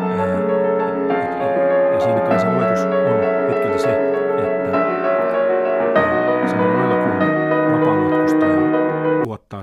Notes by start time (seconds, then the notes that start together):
Already playing: F#2 A5
0.02 A4
0.18 C#5 A5
0.33 C#3 A3
0.49 C#5
0.64 A4
0.79 C#5 A5
0.95 C#3
1.10 F2 F5
1.25 G#4
1.40 C#5 F5
1.55 F3 C#4
1.70 C#5
1.85 G#4
2.01 C#5 F5
2.16 F3
2.31 F#2 E5
2.46 A4
2.61 C#5 E5
2.76 C#3
2.92 C#5
3.07 A4
3.22 C#5 E5
3.37 C#3
3.52 C#3 E5
3.68 A4
3.83 C#5 E5
3.98 C#3
4.13 C#5
4.29 A4
4.44 C#5 E5
4.59 C#3
4.73 A#1 E5
4.88 F#4
5.04 C#5 E5
5.18 A#2
5.34 C#5
5.49 F#4
5.64 C#5 E5
5.80 A#2
5.96 B1 D#5
6.11 F#4
6.27 B4 D#5
6.42 F#2
6.59 B4
6.74 F#4
6.90 B4 D#5
7.05 F#2
7.21 D#2 D#5
7.36 F#4
7.51 B4 D#5
7.66 D#3
7.81 B4
7.96 F#4
8.12 B4 D#5
8.27 D#3
8.42 D#2 D#5
8.57 F#4
8.73 B4 D#5
8.88 D#3
9.04 B4
9.20 F#4